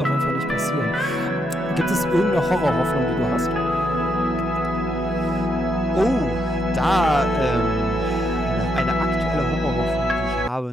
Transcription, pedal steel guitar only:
\new Staff \with { instrumentName = "Pedal steel guitar" } { \time 4/4 \key a \lydian \tempo 4 = 69 e''8 d''8 cis''4 b'4 a'4 | gis'2.~ gis'8 r8 | a'2 e''4. cis''8 | }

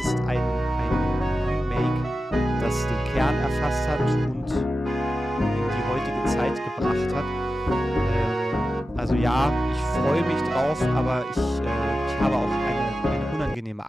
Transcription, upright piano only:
\new Staff \with { instrumentName = "Upright piano" } { \clef bass \time 4/4 \key b \major \tempo 4 = 106 <b,, b, dis fis b fis'>4. <fis,, fis, dis fis b fis'>4. <b,, b, dis fis b fis'>8 r8 | <b,, b, dis gis b gis'>4. <b,, b, dis gis b gis'>4. <b,, b, dis gis b gis'>8 r32 ais,,32 b,,32 c,32 | <cis, cis gis b eis'>4. <gis,, gis, cis gis b eis'>4. <cis, cis gis b eis'>8 r8 | <fis, cis fis b fis'>4. <cis, cis fis b fis'>8 <fis, cis fis ais fis'>8 r8 <cis, cis fis ais fis'>8 r32 gis,,32 a,,32 ais,,32 |
<b,, b, dis fis b fis'>4. <fis,, fis, dis fis b fis'>4. <b,, b, dis fis b fis'>8 r8 | <cis, cis eis gis cis' gis'>4. <gis,, gis, eis gis cis' gis'>4. <cis, cis eis gis cis' gis'>8 r32 eis,,32 fis,,32 r32 | }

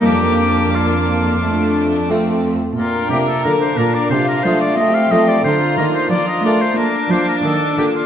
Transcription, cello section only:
\new Staff \with { instrumentName = "Cello section" } { \clef bass \time 4/4 \key bes \major \tempo 4 = 90 f,2.~ f,8 r8 | bes,8 c8 d8 bes,8 c8 f8 a8 f8 | d8 ees8 f8 a8 bes8 f8 ees8 d8 | }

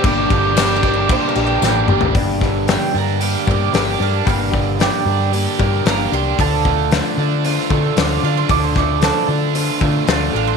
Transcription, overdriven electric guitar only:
\new Staff \with { instrumentName = "Overdriven electric guitar" } { \time 4/4 \key g \minor \tempo 4 = 113 <g, d g bes d' g'>8 <g bes d' g'>8 <g bes d' g'>8 <g bes d' g'>8 <g, d g bes d' g'>4 <g bes d' g'>8 <g bes d' g'>8 | g,8 d8 g8 d'8 g'8 bes8 g'8 d'8 | g,8 d8 g8 d'8 g'8 bes8 g'8 d'8 | d8 a8 d8 d'8 f'8 a8 f'8 d'8 |
d8 a8 d8 d'8 f'8 a8 f'8 d'8 | }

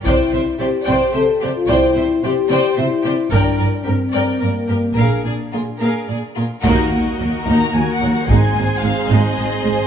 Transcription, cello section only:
\new Staff \with { instrumentName = "Cello section" } { \clef bass \time 3/4 \key bes \lydian \tempo 4 = 110 c8 c8 c8 c8 c8 c8 | c8 c8 c8 c8 c8 c8 | g,8 g,8 g,8 g,8 g,8 g,8 | bes,8 bes,8 bes,8 bes,8 bes,8 bes,8 |
\key ees \dorian ees,8 ees,8 ees,8 ees,8 ees,8 ees,8 | aes,8 aes,8 aes,8 aes,8 aes,8 aes,8 | }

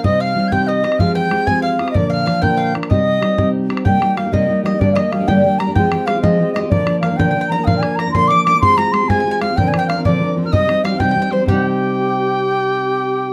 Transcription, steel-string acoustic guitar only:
\new Staff \with { instrumentName = "Steel-string acoustic guitar" } { \time 6/8 \key c \minor \tempo 4. = 126 <c g c' ees' g'>4 <g c' ees' g'>8 <c g c' ees' g'>4 <c' ees' g'>8 | <f aes c' f' g'>4 <aes c' f' g'>8 <f aes c' f' g'>4 <c' f' g'>8 | <bes, d f bes d' bes'>4 <f bes d' bes'>8 <bes, d f bes d' bes'>4 <f bes d' bes'>8 | <c g c' ees' g'>4 <g c' ees' g'>8 <c g c' ees' g'>4 <c' ees' g'>8 |
<c g bes ees' g'>8 <g bes ees' g'>8 <g bes ees' g'>16 <bes ees' g'>16 <c g bes ees' g'>8 <g bes ees' g'>8 <g bes ees' g'>16 <bes ees' g'>16 | <g, d g bes d' g'>8 <g bes d' g'>8 <g bes d' g'>16 <g bes d' g'>16 <g, d g bes d' g'>8 <g bes d' g'>8 <g bes d' g'>16 <g bes d' g'>16 | <f aes c' f' g'>8 <aes c' f' g'>8 <aes c' f' g'>16 <c' f' g'>16 <f aes c' f' g'>8 <aes c' f' g'>8 <aes c' f' g'>16 <c' f' g'>16 | <bes, d f bes d' bes'>8 <f bes d' bes'>8 <f bes d' bes'>16 <f bes d' bes'>16 <bes, d f bes d' bes'>8 <f bes d' bes'>8 <f bes d' bes'>16 <f bes d' bes'>16 |
<bes, d f bes d' bes'>8 <f bes d' bes'>8 <f bes d' bes'>16 <f bes d' bes'>16 <bes, d f bes d' bes'>8 <f bes d' bes'>8 <f bes d' bes'>16 <f bes d' bes'>16 | <aes c' f' g'>8 <aes c' f' g'>8 <aes c' f' g'>16 <c' f' g'>16 <aes c' f' g'>8 <aes c' f' g'>8 <aes c' f' g'>16 <c' f' g'>16 | <bes, d f c' d' bes'>8 <f c' d' bes'>8 <f c' d' bes'>16 <f c' d' bes'>16 <bes, d f c' d' bes'>8 <f c' d' bes'>8 <f c' d' bes'>16 <f c' d' bes'>16 | <c g c' ees' g'>8 <g c' ees' g'>8 <g c' ees' g'>16 <c' ees' g'>16 <c g c' ees' g'>8 <g c' ees' g'>8 <g c' ees' g'>16 <c' ees' g'>16 |
<c g c' ees' g'>2.~ | <c g c' ees' g'>2. | }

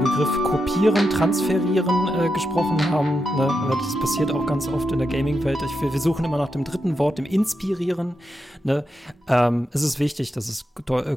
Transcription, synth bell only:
\new Staff \with { instrumentName = "Synth bell" } { \time 4/4 \key g \major \tempo 4 = 131 d'''2. r4 | b''4. a''4. b''8 d'''8 | c'''2. r4 | b''4. a''8 r2 |
d'''2. r4 | b''4. a''4. b''8 c'''8 | }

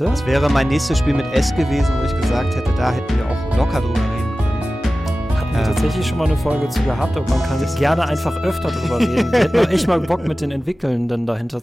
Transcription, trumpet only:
\new Staff \with { instrumentName = "Trumpet" } { \time 4/4 \key e \major \tempo 4 = 130 b'4 cis''4 dis''4 fis''4 | e''4 dis''4 cis''4 a'8. r16 | b'4 cis''4 dis''4 cis''4 | dis''2. r4 |
e''1~ | e''1 | }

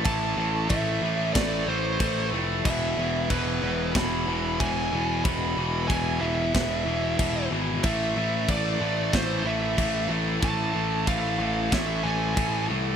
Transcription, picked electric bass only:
\new Staff \with { instrumentName = "Picked electric bass" } { \clef bass \time 4/4 \key e \phrygian \tempo 4 = 93 a,,8 a,,8 a,,8 a,,8 a,,8 a,,8 a,,8 f,,8 | e,,8 e,,8 e,,8 e,,8 e,,8 e,,8 e,,8 e,,8 | e,,8 e,,8 e,,8 e,,8 e,,8 e,,8 e,,8 gis,,8 | a,,8 a,,8 a,,8 a,,8 a,,8 a,,8 a,,8 a,,8 |
a,,8 a,,8 a,,8 a,,8 a,,8 a,,8 a,,8 c,8 | }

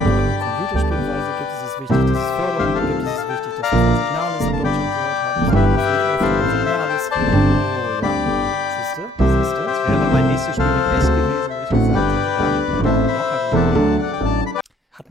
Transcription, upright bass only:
\new Staff \with { instrumentName = "Upright bass" } { \clef bass \time 4/4 \key g \mixolydian \tempo 4 = 132 g,,16. r4 r32 d,16. r32 g,,16. r4. r32 | c,16. r4 r32 g,,16. r32 c,16. r4. r32 | bes,,16. r4 r32 f,,16. r32 g,,16. r4 r16 e,,32 f,,32 fis,,32 | g,,16. r4 r32 g,,16. r32 a,,16. r4 r16 e,,32 f,,32 fis,,32 |
g,,16. r4 r32 d,16. r32 g,,16. r4. r32 | c,16. r4 r32 g,,16. r32 c,16. r8 r32 c,16. r16 b,,32 c,32 des,32 | d,16. r4 r32 a,,16. r32 g,,16. r8 r32 d,16. r16 fis,,32 g,,32 aes,,32 | a,,16. r4 r32 e,,16. r32 d,16. r8 r32 a,,16. r8 r32 | }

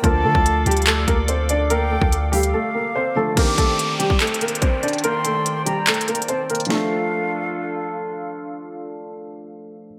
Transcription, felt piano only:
\new Staff \with { instrumentName = "Felt piano" } { \time 4/4 \key d \phrygian \tempo 4 = 144 <d f a f' a'>1~ | <d f a f' a'>2.~ <d f a f' a'>8 <d f a f' a'>8 | <ees c' d' g'>1~ | <ees c' d' g'>1 |
<f a d' a'>1~ | <f a d' a'>1 | }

